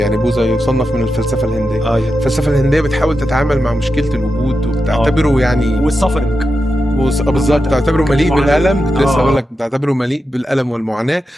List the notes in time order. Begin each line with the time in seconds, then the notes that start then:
Already playing: A1 A2 D4 A4 C5
4.18 A4 F5
6.59 G4
7.39 A#4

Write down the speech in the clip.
يعني بوذا يصنف من الفلسفة الهندية. أيوه الفلسفة الهندية بتحاول تتعامل مع مشكلة الوجود وبتعتبره يعني وال suffering آه، بالظبط. تعتبره مليء. بالألم. كنت لسه آه. أقول لك بتعتبره مليء بالألم والمعاناة.